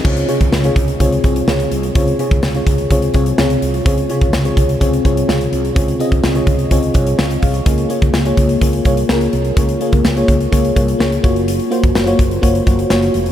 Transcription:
<<
  \new Staff \with { instrumentName = "FM electric piano" } { \time 4/4 \key des \major \tempo 4 = 126 << { r1 | r1 | r1 | r2. <f'' des'''>8 <aes' f''>8~ |
<aes' f''>8 r2. r8 | r1 | r1 | } \\ { <c' f' aes' des''>8 <c f' aes' des''>8. <c f' aes' des''>8. <c' f' aes' des''>8 <c' f' aes' des''>8 <c f' aes' des''>4 | <c' f' aes' des''>8 <c f' aes' des''>8. <c f' aes' des''>8. <c' f' aes' des''>8 <c' f' aes' des''>8 <c f' aes' des''>4 | <c' f' aes' des''>8 <c f' aes' des''>8. <c f' aes' des''>8. <c' f' aes' des''>8 <c' f' aes' des''>8 <c f' aes' des''>4 | <c' f' aes' des''>8 <c' f' aes' ees''>8. <c f' aes' des''>8. <c' f' aes' des''>8 <c' f' aes' des''>8 r4 |
<bes f' aes' des''>8 <bes f' aes' des''>8. <bes f' aes' des''>8. <bes f' aes' des''>8 <bes f' aes' des''>8 <bes f' aes' bes'>4 | <bes f' aes' des''>8 <bes f' aes' des''>8. <bes f' aes' des''>8. <bes f' aes' des''>8 <bes f' aes' des''>8 <bes f' aes' des''>8 <bes f' ges' des''>8~ | <bes f' ges' des''>8 <bes f' ges' c''>8. <bes f' ges' des''>8. <bes f' ges' des''>8 <bes f' ges' des''>8 <bes f' ges' des''>4 | } >> }
  \new Staff \with { instrumentName = "FM electric piano" } { \clef bass \time 4/4 \key des \major des4. r2 r8 | des4. r2 r8 | des4. r2 r8 | des4. r2 r8 |
des4. r2 r8 | des4. r2 r8 | r1 | }
  \new Staff \with { instrumentName = "Fretless electric bass" } { \clef bass \time 4/4 \key des \major des,8 r16 des,16 des,8 des,8 des,8 c,8 des,8 c,8 | des,8 r16 des,16 des,8 des,8 des,8 c,8 des,8 c,8 | des,8 r16 des,16 des,8 des,8 des,8 c,8 des,8 c,8 | des,8 r16 des,16 des,8 des,8 des,8 c,8 des,8 c,8 |
des,8 r16 des,16 des,8 des,8 des,8 c,8 des,8 c,8 | des,8 r16 des,16 des,8 des,8 des,8 c,8 des,8 ges,,8~ | ges,,8 r16 ges,,16 ges,,8 ges,,8 ges,,8 ges,,8 ges,,8 f,,8 | }
  \new DrumStaff \with { instrumentName = "Drums" } \drummode { \time 4/4 <cymc bd>16 hh16 hh16 <hh bd>16 sn16 hh16 <hh bd>16 hh16 <hh bd>16 hh16 <hh bd>16 hh16 sn16 hh16 hh16 hh16 | <hh bd>16 hh16 hh16 <hh bd>16 <sn tamb>16 hh16 <hh bd>16 hh16 <hh bd>16 hh16 <hh bd>16 hh16 <sn tamb>16 hh16 hh16 hh16 | <hh bd>16 hh16 hh16 <hh bd>16 <sn tamb>16 hh16 <hh bd>16 hh16 <hh bd>16 hh16 <hh bd>16 hh16 <sn tamb>16 hh16 hh16 hh16 | <hh bd>16 hh16 hh16 <hh bd>16 <sn tamb>16 hh16 <hh bd>16 hh16 <hh bd>16 hh16 <hh bd>16 hh16 <sn tamb>16 hh16 <hho bd>16 hh16 |
<hh bd>16 hh16 hh16 <hh bd>16 <sn tamb>16 hh16 <hh bd>16 hh16 <hh bd>16 hh16 <hh bd>16 hh16 <sn tamb>16 hh16 hh16 hh16 | <hh bd>16 hh16 hh16 <hh bd>16 <sn tamb>16 hh16 <hh bd>16 hh16 <hh bd>16 hh16 <hh bd>16 hh16 <sn tamb>16 hh16 <hh bd>16 hh16 | hh16 hh16 hh16 <hh bd>16 <sn tamb>16 hh16 <hh bd>16 hh16 <hh bd>16 hh16 <hh bd>16 hh16 <sn tamb>16 hh16 hh16 hh16 | }
>>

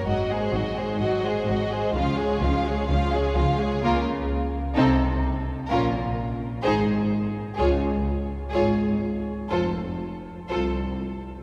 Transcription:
<<
  \new Staff \with { instrumentName = "Violin section" } { \time 4/4 \key des \major \tempo 4 = 127 ees''8 c''8 ees''8 c''8 ees''8 c''8 ees''8 c''8 | f''8 des''8 f''8 des''8 f''8 des''8 f''8 des''8 | \key bes \minor bes'8 r4. a'8 r4. | bes'8 r4. c''8 r4. |
des''8 r4. des''8 r4. | c''8 r4. c''8 r4. | }
  \new Staff \with { instrumentName = "Violin section" } { \time 4/4 \key des \major ges'8 aes'8 ges'8 aes'8 ges'8 aes'8 ges'8 aes'8 | f'8 aes'8 f'8 aes'8 f'8 aes'8 f'8 aes'8 | \key bes \minor f'8 r4. ees'8 r4. | f'8 r4. aes'8 r4. |
aes'8 r4. aes'8 r4. | a'8 r4. a'8 r4. | }
  \new Staff \with { instrumentName = "Viola section" } { \clef bass \time 4/4 \key des \major ges8 aes8 ges8 aes8 ges8 aes8 ges8 aes8 | f8 aes8 f8 aes8 f8 aes8 f8 aes8 | \key bes \minor bes8 r4. c'8 r4. | des'8 r4. ees'8 r4. |
f'8 r4. f'8 r4. | f'8 r4. f'8 r4. | }
  \new Staff \with { instrumentName = "Cello section" } { \clef bass \time 4/4 \key des \major aes,4 aes,4 aes,4 aes,4 | des4 des4 des4 des4 | \key bes \minor des4 r4 c4 r4 | bes,4 r4 aes,4 r4 |
des,4 r4 aes,4 r4 | f,4 r4 c,4 r4 | }
  \new Staff \with { instrumentName = "Double bass section" } { \clef bass \time 4/4 \key des \major aes,,4 aes,,4 aes,,4 aes,,4 | des,4 des,4 des,4 des,4 | \key bes \minor des,4 r4 c,4 r4 | bes,,4 r4 aes,,4 r4 |
des,4 r4 aes,,4 r4 | f,,4 r4 c,4 r4 | }
>>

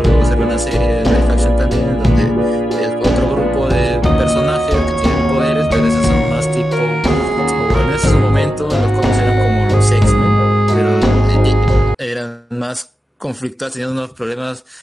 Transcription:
<<
  \new Staff \with { instrumentName = "Upright piano" } { \time 12/8 \key bes \phrygian \tempo 4. = 60 <f' aes' ces'' d''>8 <f' aes' ces'' d''>8 <f' aes' ces'' d''>8 <f' aes' ces'' d''>8 <f' aes' ces'' d''>8 <f' aes' ces'' d''>8 <f' aes' ces'' d''>8 <f' aes' ces'' d''>8 <f' aes' ces'' d''>8 <f' aes' ces'' d''>8 <f' aes' ces'' d'' f''>8 <f' aes' ces'' d'' aes''>8 | <f' ges' bes' des''>8 <f' ges' bes' des''>8 <f' ges' bes' des''>8 <f' ges' bes' des''>8 <f' ges' bes' des''>8 <f' ges' bes' des''>8 <f' ges' bes' des''>8 <f' ges' bes' des''>8 <f' ges' bes' des''>8 <f' ges' bes' des''>8 <f' ges' bes' des''>8 <f' ges' bes' des''>8 | <ees' ges' bes' c''>8 <ees' ges' bes' c''>8 <ees' ges' bes' c''>8 <ees' ges' bes' c''>8 <ees' ges' bes' c''>8 <ees' ges' bes' c''>8 <ees' ges' bes' c''>8 <ees' ges' bes' c''>8 <ees' ges' bes' ees''>8 <ees' ges' bes' c''>8 <ees' ges' bes' c''>8 <ees' ges' bes' c''>8 | }
  \new Staff \with { instrumentName = "Tenor saxophone" } { \time 12/8 \key bes \phrygian r1. | ees''4 des''4 ees''8 des''4. bes'8 aes'4 bes'8 | aes'8 r8 ges'4. aes'8 aes'4 ges'8 aes'4. | }
  \new Staff \with { instrumentName = "Tonewheel organ" } { \time 12/8 \key bes \phrygian <d' f' aes' ces''>1. | <des' f' ges' bes'>1. | <c' ees' ges' bes'>1. | }
  \new Staff \with { instrumentName = "Clean electric guitar" } { \time 12/8 \key bes \phrygian <bes, aes ces' d'>8 <aes ces' d'>8 r8 <aes ces' d'>8 r4 <bes, aes ces' d'>8 r4 <aes ces' d'>8 <bes, aes ces' d'>8 r8 | <ees bes des' ges'>8 <bes des' ges'>8 r8 <bes des' ges'>8 r4 <ees bes des' ges'>8 r4 <bes des' ges'>8 <ees bes des' ges'>8 r8 | <aes, ges c' ees'>8 <ges c' ees'>8 r8 <ges c' ees'>8 r4 <aes, ges c' ees'>8 r4 <ges c' ees'>8 <aes, ges c' ees'>8 r8 | }
  \new Staff \with { instrumentName = "Upright bass" } { \clef bass \time 12/8 \key bes \phrygian bes,,8 r8 bes,,8 bes,,4 bes,,8 bes,4. bes,,4. | ees,8 r8 ees,8 ees,4 ees,8 ees4. ees,4. | aes,,8 r8 aes,,8 aes,,4 aes,,8 aes,4. aes,,4. | }
  \new DrumStaff \with { instrumentName = "Drums" } \drummode { \time 12/8 <hh bd>4 hh8 <hh sn>4 hh8 <hh bd>4 hh8 <hh sn>4 <hh bd>8 | <hh bd>4 <hh sn>8 <hh sn>4 hh8 <hh bd>4 hh8 <hh sn>4 <hh bd sn>8 | <hh bd>4 <hh sn>8 <hh sn>4 hh8 <hh bd>4 hh8 <hh sn>4 <hh bd sn>8 | }
>>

